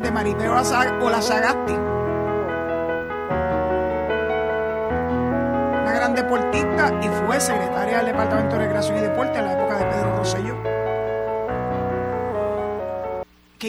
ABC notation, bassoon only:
X:1
M:4/4
L:1/8
Q:1/4=73
K:E
V:1 name="Bassoon"
G,3 B, G,2 E, z | F,2 A,2 B, C2 B, | G,2 B,2 C D2 C | F, z A,2 B,2 G, F, |]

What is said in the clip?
de Marimero Olazagasti, una gran deportista y fue secretaria del Departamento de Recreación y Deporte en la época de Pedro Rosselló que